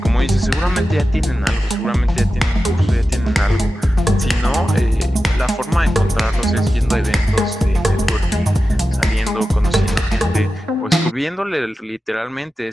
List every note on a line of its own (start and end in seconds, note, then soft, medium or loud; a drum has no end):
0.05 0.39 F1 loud
0.05 kick loud
0.05 closed hi-hat medium
0.05 high conga soft
0.19 0.24 F3 loud
0.19 snare soft
0.29 0.36 G3 medium
0.29 closed hi-hat medium
0.29 mid tom medium
0.43 0.78 F1 medium
0.43 high conga soft
0.53 finger snap loud
0.53 kick loud
0.53 snare loud
0.53 closed hi-hat medium
0.67 0.69 F3 medium
0.67 closed hi-hat soft
0.76 0.88 F2 medium
0.76 0.83 G#3 loud
0.76 closed hi-hat medium
0.76 high conga soft
0.90 0.95 D#3 medium
0.90 snare soft
0.90 mid tom medium
1.00 kick loud
1.00 closed hi-hat medium
1.14 1.44 C2 medium
1.14 high conga soft
1.23 1.27 F3 medium
1.23 closed hi-hat medium
1.47 1.58 F1 loud
1.47 finger snap medium
1.47 kick loud
1.47 snare loud
1.47 closed hi-hat medium
1.47 high conga soft
1.61 snare soft
1.71 1.77 G#3 loud
1.71 closed hi-hat loud
1.71 closed hi-hat medium
1.85 high conga soft
1.94 2.28 F1 loud
1.94 kick loud
1.94 closed hi-hat medium
2.08 2.13 F3 loud
2.08 snare medium
2.18 2.25 G3 medium
2.18 closed hi-hat loud
2.18 closed hi-hat medium
2.18 mid tom medium
2.18 high conga soft
2.32 2.67 F1 medium
2.41 finger snap medium
2.41 kick loud
2.41 snare loud
2.41 closed hi-hat medium
2.56 2.58 F3 medium
2.56 snare soft
2.56 high conga soft
2.65 3.04 F2 medium
2.65 2.72 G#3 loud
2.65 closed hi-hat medium
2.79 2.84 D#3 medium
2.79 mid tom medium
2.89 kick loud
2.89 open hi-hat medium
2.89 high conga soft
3.03 3.33 C2 medium
3.03 closed hi-hat soft
3.12 3.19 C3 medium
3.12 closed hi-hat medium
3.26 snare medium
3.26 high conga soft
3.36 3.69 F1 medium
3.36 finger snap medium
3.36 kick loud
3.36 snare loud
3.36 closed hi-hat medium
3.50 3.57 F3 medium
3.50 snare soft
3.50 mid tom medium
3.60 3.70 G#3 medium
3.60 closed hi-hat medium
3.60 high conga soft
3.82 4.17 F1 loud
3.82 kick loud
3.82 closed hi-hat medium
3.82 cabasa medium
3.97 4.02 F3 loud
3.97 snare soft
3.97 cabasa soft
4.07 4.14 G3 medium
4.07 cross-stick medium
4.07 closed hi-hat medium
4.07 mid tom medium
4.07 high conga soft
4.21 4.56 F1 medium
4.21 cabasa medium
4.30 finger snap medium
4.30 kick loud
4.30 snare loud
4.30 closed hi-hat medium
4.30 cabasa medium
4.45 4.47 F3 medium
4.45 closed hi-hat soft
4.45 high conga soft
4.45 cabasa soft
4.54 4.66 F2 medium
4.54 4.61 G#3 loud
4.54 closed hi-hat medium
4.68 4.73 D#3 medium
4.68 snare soft
4.68 mid tom medium
4.68 cabasa medium
4.77 kick loud
4.77 closed hi-hat medium
4.77 high conga soft
4.77 cabasa medium
4.92 5.22 C2 medium
4.92 cabasa soft
5.01 5.05 F3 medium
5.01 closed hi-hat medium
5.15 high conga soft
5.15 cabasa medium
5.25 5.36 F1 loud
5.25 finger snap medium
5.25 kick loud
5.25 snare loud
5.25 closed hi-hat medium
5.25 cabasa medium
5.39 snare soft
5.39 cabasa soft
5.49 5.55 G#3 loud
5.49 closed hi-hat medium
5.49 high conga soft
5.62 cabasa medium
5.72 6.06 F1 loud
5.72 kick loud
5.72 closed hi-hat medium
5.72 cabasa medium
5.86 5.91 F3 loud
5.86 snare medium
5.86 high conga soft
5.86 cabasa soft
5.96 6.03 G3 medium
5.96 cross-stick medium
5.96 closed hi-hat medium
5.96 mid tom medium
6.10 6.45 F1 medium
6.10 cabasa medium
6.19 finger snap medium
6.19 kick loud
6.19 snare loud
6.19 closed hi-hat medium
6.19 high conga soft
6.19 cabasa medium
6.33 6.36 F3 medium
6.33 snare soft
6.33 cabasa soft
6.43 6.55 F2 medium
6.43 6.50 G#3 loud
6.43 closed hi-hat medium
6.57 6.62 D#3 medium
6.57 mid tom medium
6.57 high conga soft
6.57 cabasa medium
6.67 kick loud
6.67 open hi-hat medium
6.67 cabasa medium
6.81 7.11 C2 medium
6.81 closed hi-hat soft
6.81 cabasa soft
6.90 6.94 F3 medium
6.90 closed hi-hat medium
6.90 high conga soft
7.04 snare medium
7.04 cabasa medium
7.14 7.25 F1 loud
7.14 finger snap medium
7.14 kick loud
7.14 snare loud
7.14 closed hi-hat medium
7.14 cabasa medium
7.27 snare soft
7.27 mid tom medium
7.27 high conga soft
7.27 cabasa soft
7.38 7.44 G#3 loud
7.38 cross-stick medium
7.38 closed hi-hat medium
7.52 cabasa medium
7.61 7.95 F1 loud
7.61 kick loud
7.61 closed hi-hat medium
7.61 high conga soft
7.61 cabasa medium
7.75 7.80 F3 loud
7.75 snare soft
7.75 cabasa soft
7.85 7.92 G3 medium
7.85 cross-stick medium
7.85 closed hi-hat medium
7.85 mid tom medium
7.99 8.34 F1 medium
7.99 high conga soft
7.99 cabasa medium
8.08 finger snap medium
8.08 kick loud
8.08 snare loud
8.08 closed hi-hat medium
8.08 cabasa medium
8.22 8.25 F3 medium
8.22 closed hi-hat soft
8.22 cabasa soft
8.32 8.44 F2 medium
8.32 8.39 G#3 loud
8.32 closed hi-hat medium
8.32 high conga soft
8.46 8.51 D#3 medium
8.46 snare soft
8.46 mid tom medium
8.46 cabasa medium
8.55 kick loud
8.55 closed hi-hat medium
8.55 cabasa medium
8.70 9.00 C2 medium
8.70 high conga soft
8.70 cabasa soft
8.79 8.83 F3 medium
8.79 closed hi-hat medium
8.94 cabasa medium
9.03 9.14 F1 loud
9.03 finger snap medium
9.03 kick loud
9.03 snare loud
9.03 closed hi-hat medium
9.03 high conga soft
9.03 cabasa medium
9.17 snare soft
9.17 cabasa soft
9.27 9.33 G#3 loud
9.27 closed hi-hat medium
9.41 high conga soft
9.41 cabasa medium
9.50 9.84 F1 loud
9.50 kick loud
9.50 closed hi-hat medium
9.50 cabasa medium
9.64 9.69 F3 loud
9.64 snare medium
9.64 cabasa soft
9.74 9.81 G3 medium
9.74 cross-stick medium
9.74 snare loud
9.74 closed hi-hat medium
9.74 mid tom medium
9.74 high conga soft
9.88 10.22 F1 medium
9.88 snare loud
9.88 closed hi-hat medium
9.88 cabasa medium
9.97 finger snap medium
9.97 kick loud
9.97 snare loud
9.97 closed hi-hat medium
9.97 cabasa medium
10.11 10.14 F3 medium
10.11 snare loud
10.11 closed hi-hat medium
10.11 high conga soft
10.11 cabasa soft
10.21 10.32 F2 medium
10.21 10.28 G#3 loud
10.21 cross-stick medium
10.21 closed hi-hat medium
10.35 10.40 D#3 medium
10.35 mid tom medium
10.35 cabasa medium
10.68 10.72 C4 medium
10.92 10.99 F3 loud
10.92 snare loud
11.06 11.12 F3 medium